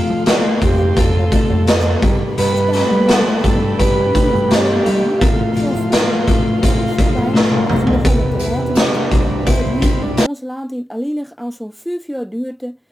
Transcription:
Already playing: clean electric guitar F3 A3, transistor combo organ F4, string section A4 F5 C6
0.10 picked electric bass F3
0.26 clean electric guitar A3, snare, closed hi-hat
0.30 transistor combo organ F4
0.61 picked electric bass F2, clean electric guitar C4, transistor combo organ G4, kick, closed hi-hat
0.96 picked electric bass F2, clean electric guitar F4, transistor combo organ A4, kick, closed hi-hat
1.32 clean electric guitar A3, kick, closed hi-hat
1.50 picked electric bass F2
1.67 clean electric guitar C4, snare, closed hi-hat
2.02 picked electric bass G2, clean electric guitar G3, string section A4 D5 G5 B5, kick, closed hi-hat
2.38 picked electric bass G2, clean electric guitar G3, transistor combo organ B4, closed hi-hat
2.73 clean electric guitar A3, snare, closed hi-hat
2.91 picked electric bass G3
3.08 clean electric guitar A3, transistor combo organ A4, snare, closed hi-hat
3.44 picked electric bass G2, clean electric guitar D4, kick, closed hi-hat
3.79 picked electric bass G2, clean electric guitar G4, transistor combo organ B4, kick, closed hi-hat
4.15 clean electric guitar A3, kick, closed hi-hat
4.34 picked electric bass G2
4.49 clean electric guitar D4, transistor combo organ G4, snare, closed hi-hat
4.86 picked electric bass G3, clean electric guitar G4, closed hi-hat
5.19 picked electric bass A2, clean electric guitar A2, transistor combo organ F4, string section F5 C6, kick, closed hi-hat
5.56 clean electric guitar F3, closed hi-hat
5.75 picked electric bass A2
5.90 clean electric guitar F3, transistor combo organ F4, snare, closed hi-hat
6.27 picked electric bass A2, clean electric guitar A3, kick, closed hi-hat
6.62 picked electric bass A2, clean electric guitar C4, kick, closed hi-hat
6.98 clean electric guitar F3, kick, closed hi-hat
7.17 picked electric bass A2
7.34 clean electric guitar A3, snare
7.52 high tom
7.69 picked electric bass A1, clean electric guitar C4, mid tom
7.87 picked electric bass B1, floor tom
8.03 clean electric guitar C3, transistor combo organ B3, string section G4 E5 B5, kick, closed hi-hat
8.39 clean electric guitar E3, closed hi-hat, tambourine
8.59 picked electric bass C3
8.75 clean electric guitar G3, transistor combo organ D4, snare, closed hi-hat, tambourine
9.11 picked electric bass C2, clean electric guitar C4, kick, closed hi-hat
9.46 picked electric bass C2, transistor combo organ C4, clean electric guitar E4, kick, closed hi-hat, tambourine
9.81 clean electric guitar G3, kick, closed hi-hat, tambourine
10.01 picked electric bass C2, transistor combo organ D4
10.17 clean electric guitar C4, snare, closed hi-hat, tambourine

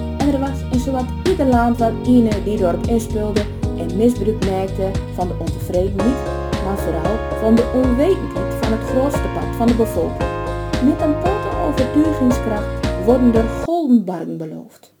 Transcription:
Already playing: fingered electric bass D#2, grand piano D#3 F#3 A#3 D#4 D#5, string section F#3 A#3 D#4 A#4
0.20 fingered electric bass D#2, kick, snare, closed hi-hat, tambourine
0.47 fingered electric bass D#2, closed hi-hat, floor tom, tambourine
0.60 tambourine
0.73 fingered electric bass D#2, kick, closed hi-hat, tambourine
0.86 tambourine
0.99 fingered electric bass D#2, closed hi-hat, floor tom, tambourine
1.25 fingered electric bass D#2, kick, snare, closed hi-hat, tambourine
1.39 floor tom
1.51 fingered electric bass F#1, string section C#4, kick, closed hi-hat, floor tom, tambourine
1.78 grand piano C#3 F#3 A#3, closed hi-hat, tambourine
2.04 fingered electric bass F#1, closed hi-hat, tambourine
2.31 fingered electric bass F#1, kick, snare, closed hi-hat, tambourine
2.57 fingered electric bass F#1, grand piano C#3 F#3 A#3, closed hi-hat, floor tom, tambourine
2.84 fingered electric bass F#1, kick, closed hi-hat, tambourine
2.97 tambourine
3.10 fingered electric bass F#1, closed hi-hat, floor tom, tambourine
3.36 fingered electric bass F#1, kick, snare, closed hi-hat, tambourine
3.50 floor tom
3.62 fingered electric bass G#1, grand piano D#3 G#3 B3, string section G#3 B3 D#4 B4, kick, closed hi-hat, floor tom, tambourine
3.76 tambourine
3.89 closed hi-hat, tambourine
4.15 fingered electric bass G#1, closed hi-hat, tambourine
4.42 fingered electric bass G#1, kick, snare, closed hi-hat, tambourine
4.68 fingered electric bass G#1, closed hi-hat, floor tom, tambourine
4.81 tambourine
4.94 fingered electric bass G#1, kick, snare, closed hi-hat, tambourine
5.08 tambourine
5.20 fingered electric bass G#1, closed hi-hat, high tom, tambourine
5.47 fingered electric bass G#1, kick, closed hi-hat, mid tom, tambourine
5.61 mid tom
5.73 fingered electric bass G#1, closed hi-hat, floor tom, tambourine
5.87 floor tom, tambourine
5.99 fingered electric bass C#2, grand piano G#2 D#4 F4 G#4 C#5, string section C#3 G#3 D#4 F4, kick, crash, ride, tambourine
6.25 fingered electric bass C#2, grand piano D#4 F4 G#4 C5, ride, tambourine
6.52 fingered electric bass C#2, grand piano D#4 F4 G#4 C#5, kick, snare, ride, tambourine
6.77 fingered electric bass C#2, grand piano D#4 F4 G#4 C#5, floor tom, ride, tambourine
7.04 fingered electric bass C#2, grand piano D#4 F4 G#4 C#5, kick, ride, tambourine
7.31 fingered electric bass C#2, grand piano D#4 F4 G#4 C#5, floor tom, ride, tambourine
7.57 fingered electric bass C#2, grand piano D#4 F4 G#4 C#5, kick, snare, ride, tambourine
7.71 floor tom
7.83 fingered electric bass A#1, string section F3 A#3, grand piano C#4 F4 A#4 C#5, kick, floor tom, ride, tambourine
8.10 ride, tambourine
8.35 fingered electric bass A#1, grand piano C#4 F4 A#4 C#5, ride, tambourine
8.62 fingered electric bass A#1, grand piano C#4 F4 A#4 C#5, kick, snare, ride, tambourine
8.87 fingered electric bass A#1, grand piano C#4 F4 A#4 C5, floor tom, ride, tambourine
9.03 tambourine
9.14 fingered electric bass A#1, grand piano C#4 F4 A#4 C#5, kick, ride, tambourine
9.41 fingered electric bass A#1, floor tom, ride, tambourine
9.67 fingered electric bass A#1, grand piano C#5, kick, snare, ride, tambourine
9.80 grand piano D#5, floor tom
9.94 fingered electric bass F#1, floor tom, ride, tambourine
10.07 grand piano F5, tambourine
10.20 fingered electric bass G#1, string section C3 G#3 D#4, grand piano D#4 F4 G#4 C5, kick, ride, tambourine
10.45 fingered electric bass G#1, grand piano D#4 F4 G#4 C5, ride, tambourine
10.59 tambourine
10.72 fingered electric bass G#1, grand piano D#4 F4 G#4 C5, kick, snare, ride, tambourine
10.99 fingered electric bass G#1, grand piano D#4 F4 G#4 D#5, floor tom, ride, tambourine
11.25 fingered electric bass G#1, grand piano D#4 F4 G#4 C5, kick, ride, tambourine
11.39 tambourine
11.51 fingered electric bass G#1, grand piano D#4 F4 G#4 C5, floor tom, ride, tambourine
11.77 fingered electric bass G#1, grand piano D#4 F4 G#4 C5, kick, snare, ride, tambourine
11.91 floor tom
12.03 fingered electric bass G#1, grand piano D#4 F4 G#4 C5, floor tom, ride, tambourine
12.30 fingered electric bass A#1, string section C#3 A#3 F4, grand piano C#4 F4 A#4 C#5, kick, ride, tambourine
12.56 fingered electric bass A#1, grand piano C#4 F4 A#4 C#5, ride, tambourine
12.69 tambourine
12.83 fingered electric bass A#1, grand piano C#4 F4 A#4 D#5, kick, snare, ride, tambourine
13.09 fingered electric bass A#1, grand piano C#4 F4 A#4 C#5, floor tom, ride, tambourine
13.35 fingered electric bass A#1, grand piano C#4 F4 A#4 C#5, kick, ride, tambourine
13.49 tambourine
13.62 fingered electric bass A#1, floor tom, ride, tambourine

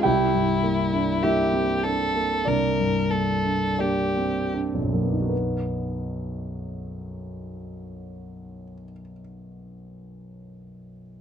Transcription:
0.03 grand piano C2 G4 G5, violin E4
0.34 grand piano G2
0.63 grand piano A#3
0.93 grand piano D4
1.23 grand piano A#3 E4 E5, violin G4
1.53 grand piano C4
1.83 grand piano D4, violin A4
2.15 grand piano A#3
2.45 grand piano C2 D4 D5, violin A#4
2.80 grand piano G2
3.10 grand piano A#3, violin A4
3.45 grand piano D4
3.79 grand piano A#3 D4 D5, violin G4
4.17 grand piano C4
4.54 grand piano D4
4.74 grand piano B1
4.83 grand piano F#2
4.93 grand piano F#3 A#3
5.02 grand piano B3
5.12 grand piano D#4
5.21 grand piano F#4
5.29 grand piano B4

